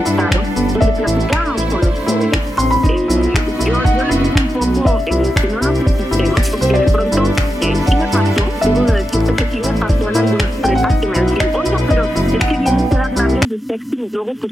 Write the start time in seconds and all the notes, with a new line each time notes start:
Already playing: G3 D4 A4 B4 F#5
0.06 G2 E4, shaker
0.19 shaker
0.31 D4, finger snap, kick, shaker
0.44 shaker
0.56 G1 B3, shaker
0.69 shaker
0.80 A2 D4 E5, kick, shaker
0.90 A3
0.95 E4, shaker
1.06 A1 E4, shaker
1.20 shaker
1.32 D4, finger snap, kick, shaker
1.45 shaker
1.55 A1 E4 C5, shaker
1.70 shaker
1.82 D4, kick, shaker
1.96 shaker
2.07 A2 E4, shaker
2.21 shaker
2.32 D4, finger snap, kick, shaker
2.47 shaker
2.58 A1 C4 C6, shaker
2.71 B5, shaker
2.83 B2 D#4, kick, shaker
2.97 shaker
3.02 B3 D#5
3.08 B1 E4, shaker
3.23 F#4, shaker
3.34 D#4, finger snap, kick, shaker
3.48 shaker
3.59 B1 E4, shaker
3.74 shaker
3.84 D#4 F#5, kick, shaker
3.99 shaker
4.09 F#1 E4, shaker
4.24 shaker
4.35 D#4, finger snap, kick, shaker
4.49 shaker
4.60 B1 B3, shaker
4.75 shaker
4.85 C3 D4 E5, kick, shaker
4.99 C4, shaker
5.11 C2 E4, shaker
5.19 G4
5.24 shaker
5.36 D4, finger snap, kick, shaker
5.49 shaker
5.56 E5
5.61 C2 E4, shaker
5.75 shaker
5.86 D4, kick, shaker
6.00 shaker
6.11 G1 E4, shaker
6.25 shaker
6.37 D4, finger snap, kick, shaker
6.50 shaker
6.61 C2 C4 C5, shaker
6.74 D5, shaker
6.86 G3 D4, kick, shaker
7.00 D4 A4, shaker
7.12 G1 E4, shaker
7.25 shaker
7.37 D4, finger snap, kick, shaker
7.50 B4, shaker
7.62 G1 E4, shaker
7.75 shaker
7.86 D4 F#5, kick, shaker
8.00 shaker
8.12 G2 E4, shaker
8.25 shaker
8.38 D4, finger snap, kick, shaker
8.50 shaker
8.61 G1 B3 E5, shaker
8.75 shaker
8.88 A2 D4, kick, shaker
9.00 E4, shaker
9.08 A3
9.13 A1 E4, shaker
9.26 shaker
9.38 D4, finger snap, kick, shaker
9.51 C5, shaker
9.63 A1 E4, shaker
9.76 shaker
9.89 D4, kick, shaker
10.02 shaker
10.14 A2 E4, shaker
10.27 shaker
10.39 D4, finger snap, kick, shaker
10.52 shaker
10.63 A1 C4 G5, shaker
10.75 F#5, shaker
10.89 B2 D#4, kick, shaker
10.96 D#4 B4
11.02 shaker
11.12 B1 F#3 E4, shaker
11.28 shaker
11.40 D#4 D#5, finger snap, kick, shaker
11.52 shaker
11.65 B1 E4, shaker
11.78 shaker
11.90 D#4 D#5, kick, shaker
12.03 shaker
12.16 F#1 E4, shaker
12.28 shaker
12.40 D#4 F#5, finger snap, kick, shaker
12.54 shaker
12.65 B1 B3 G5, shaker
12.78 shaker
12.91 C3 D4, kick, shaker
12.98 G3
13.04 shaker
13.16 C2 E4, shaker
13.29 E4, shaker
13.42 D4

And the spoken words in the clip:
estado, donde platicábamos con los jóvenes. Eh, yo yo les digo un poco eh, que no nos asustemos porque de pronto eh, sí me pasó, debo de decirte que sí me pasó en algunas prepas que me decían, oiga, pero es que viene usted a hablarles de sexting y luego pues